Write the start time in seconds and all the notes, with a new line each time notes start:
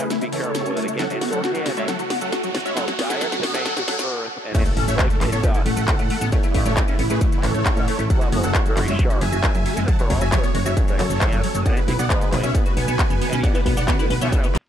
Already playing: C#3 A3 E4 A4, riser
0.10 A3 E4, snare, closed hi-hat, shaker
0.21 A3 E4, closed hi-hat, shaker
0.32 E3 A4 C#5, open hi-hat
0.44 A3, closed hi-hat, shaker
0.55 A3, snare, closed hi-hat, shaker
0.66 C#4, closed hi-hat, shaker
0.77 A3, open hi-hat
0.82 closed hi-hat
0.88 A3, closed hi-hat, shaker
0.99 F#3 A3 F#4 A4 F#5, snare, closed hi-hat, shaker
1.10 F#3 F#4, closed hi-hat, shaker
1.21 B3 F#4, snare, open hi-hat
1.32 F#3 A4 F#5, closed hi-hat, shaker
1.43 F#4, snare, shaker
1.54 F#3 F#4, closed hi-hat, shaker
1.66 C#3 F#4, snare, open hi-hat
1.77 G#3 C#5 E5, closed hi-hat, shaker
1.88 F#3 A4 F#5, snare, closed hi-hat, shaker
1.99 F#3 F#4, closed hi-hat, shaker
2.10 B3 F#4, snare, open hi-hat
2.21 F#3 A4 F#5, closed hi-hat, shaker
2.32 F#4, snare, closed hi-hat, shaker
2.43 F#3 F#4, closed hi-hat, shaker
2.54 C#3 F#4, snare, open hi-hat
2.60 closed hi-hat
2.65 G#3 C#5 E5, closed hi-hat, shaker
2.76 F#3 A4 F#5, snare, closed hi-hat, shaker
2.88 F#3 F#4, snare, closed hi-hat, shaker
2.99 B3 F#4, snare, open hi-hat
3.10 F#3 A4 F#5, snare, closed hi-hat, shaker
3.21 F#3 A4 F#5, snare, closed hi-hat, shaker
3.32 F#3 F#4, snare, closed hi-hat, shaker
3.43 B3 F#4, snare, open hi-hat
3.54 F#3 A4 F#5, snare, closed hi-hat, shaker
3.65 F#3 A4 F#5, snare, closed hi-hat, shaker
3.77 F#3 F#4, snare, closed hi-hat, shaker
3.88 F#3 A4 F#5, snare, open hi-hat
3.99 F#3 F#4, snare, closed hi-hat, shaker
4.55 C#3 E3 A3 E4 C#5 E5, kick, closed hi-hat, crash, impact, shaker
4.66 A3 A4, closed hi-hat, shaker
4.77 A1 C#4 A4, open hi-hat
4.88 A1 A3 C#5 E5, closed hi-hat, shaker
4.99 A3 A4, kick, clap, closed hi-hat, shaker
5.10 A3 A4, closed hi-hat, shaker
5.21 A1 E3 A4, clap, open hi-hat
5.32 A1 B3 A4 C#5, closed hi-hat, shaker
5.43 A3, kick, closed hi-hat, shaker
5.55 E4 A4, closed hi-hat, shaker
5.66 A1 A3 A4 F#5, open hi-hat
5.77 A1 A3, closed hi-hat, shaker
5.88 A3, kick, clap, closed hi-hat, shaker
5.99 A2 A3, closed hi-hat, shaker
6.10 A3, open hi-hat
6.21 A1 B3, closed hi-hat, shaker
6.32 A3 A4 C#5, kick, closed hi-hat, shaker
6.43 A3 E4, closed hi-hat, shaker
6.54 A1 A3 E4, kick, open hi-hat
6.66 A1 A3 A4 C#5, closed hi-hat, shaker
6.77 A3 E4, kick, clap, closed hi-hat, shaker
6.88 C#4 E4, closed hi-hat, shaker
6.99 A1 B3 E4, open hi-hat
7.10 A1 A3 G#4 B4, closed hi-hat, shaker
7.21 E4, kick, closed hi-hat, shaker
7.32 A3 E4, closed hi-hat, shaker
7.43 A1 E3 A4 C#5, clap, open hi-hat
7.54 A1 A3, closed hi-hat, shaker
7.66 A3, kick, clap, closed hi-hat, shaker
7.77 A2 C#4, closed hi-hat, shaker
7.88 A3, open hi-hat
7.99 A1 A3, closed hi-hat, shaker
8.10 F#3 F#4 A4 F#5, kick, closed hi-hat, shaker
8.21 F#3 F#4, closed hi-hat, shaker
8.32 F#1 B3 F#4, open hi-hat
8.43 F#1 F#3 A4 F#5, closed hi-hat, shaker
8.55 F#4, kick, clap, closed hi-hat, shaker
8.66 F#3 F#4, closed hi-hat, shaker
8.77 F#1 C#3 F#4, clap, open hi-hat
8.88 F#1 G#3 C#5 E5, closed hi-hat, shaker
8.99 F#3 F#4, kick, closed hi-hat, shaker
9.10 C#4 F#4, closed hi-hat, shaker
9.21 F#1 F#3 E5 G#5, open hi-hat
9.32 F#1 F#4, closed hi-hat, shaker
9.43 F#3, kick, clap, closed hi-hat, shaker
9.55 F#2 F#3, closed hi-hat, shaker
9.66 F#3, open hi-hat
9.77 F#1 G#3, closed hi-hat, shaker
9.88 F#3 F#5 G#5 A5, kick, closed hi-hat, shaker
9.99 F#3 C#5, closed hi-hat, shaker
10.10 F#1 F#3 C#5, kick, open hi-hat
10.21 F#1 F#4 E5 G#5, closed hi-hat, shaker
10.32 F#3 C#5, kick, clap, closed hi-hat, shaker
10.44 B3 C#5, closed hi-hat, shaker
10.55 F#1 G#3 C#5, open hi-hat
10.66 F#1 F#4 C#5 E5, closed hi-hat, shaker
10.77 F#3 C#5, kick, closed hi-hat, shaker
10.88 F#3 C#5, closed hi-hat, shaker
10.99 F#2 E3 A4 C#5, clap, open hi-hat
11.10 F#1 F#3, closed hi-hat, shaker
11.21 F#3, kick, clap, closed hi-hat, shaker
11.32 F#1 F#3, closed hi-hat, shaker
11.44 F#3, open hi-hat
11.55 F#1 F#3, closed hi-hat, shaker
11.66 D3 B3 F#4 D5 F#5, kick, closed hi-hat, shaker
11.77 B3 B4, closed hi-hat, shaker
11.88 B1 E4 B4, open hi-hat
11.99 B1 B3 D5 F#5, closed hi-hat, shaker
12.10 B3 B4, kick, clap, closed hi-hat, shaker
12.21 B3 B4, closed hi-hat, shaker
12.32 B1 F#3 B4, clap, open hi-hat
12.43 B1 C#4 C#5 E5, closed hi-hat, shaker
12.55 B3 B4, kick, closed hi-hat, shaker
12.66 F#4 B4, closed hi-hat, shaker
12.77 B1 B3 B4 G#5, open hi-hat
12.88 B1 B3, closed hi-hat, shaker
12.99 B3, kick, clap, closed hi-hat, shaker
13.10 F#1 B3, closed hi-hat, shaker
13.21 B3, open hi-hat
13.32 B1 C#4, closed hi-hat, shaker
13.43 B3 D5 F#5, kick, closed hi-hat, shaker
13.55 B3 B4, closed hi-hat, shaker
13.66 B1 B3 B4, kick, open hi-hat
13.77 B1 B3 D5 F#5, closed hi-hat, shaker
13.88 B3 B4, kick, clap, closed hi-hat, shaker
13.99 E4 B4, closed hi-hat, shaker
14.10 B1 C#4 B4, open hi-hat
14.21 B1 B3 C#5 E5, closed hi-hat, shaker
14.32 B3 B4, kick, closed hi-hat, shaker
14.44 B3 B4, closed hi-hat, shaker
14.55 F#3